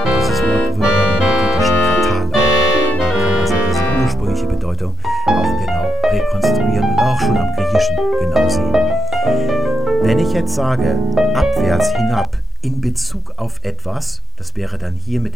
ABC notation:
X:1
M:4/4
L:1/8
Q:"Swing" 1/4=157
K:Fmix
V:1 name="Saxophone section"
[B,=EGc] [G,CEB]2 z [CGBd]2 [B,EGc]2 | [CFAe]3 z [C^FAd]3 [A,EFc] | [G,DFB]2 [F,B,DA] [=E,B,CG]2 z3 | z8 |
z8 | z8 | z8 | z8 |]
V:2 name="Grand piano"
z8 | z8 | z8 | z2 b _a =a f _d e |
d e f g _a g f d | e G c e d e =e f | [de] d c A2 z3 | z2 e _d =d e f g |]
V:3 name="Grand piano" clef=bass
[C,,=E,]2 [B,C=E] z [G,,,G,,]2 [B,CE] z | [F,,A,]2 [A,EF] z D,,2 [CDE^F] z | G,,2 [G,B,F] z C,,2 [B,C=E] z | z3 [F,,E,A,] z4 |
z [B,,D,_A,]3 z [B,,D,A,] z2 | z3 [F,,E,A,]3 z2 | [C,E,B,]4 [F,,E,A,]3 z | [B,,D,_A,]3 z [B,,D,A,] z3 |]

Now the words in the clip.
Dieses Wort würde dann im Hethitischen Kata lauten. Man kann also diese ursprüngliche Bedeutung auch genau rekonstruieren und auch schon am Griechischen genau sehen. Wenn ich jetzt sage, abwärts, hinab, in Bezug auf etwas, das wäre dann hier mit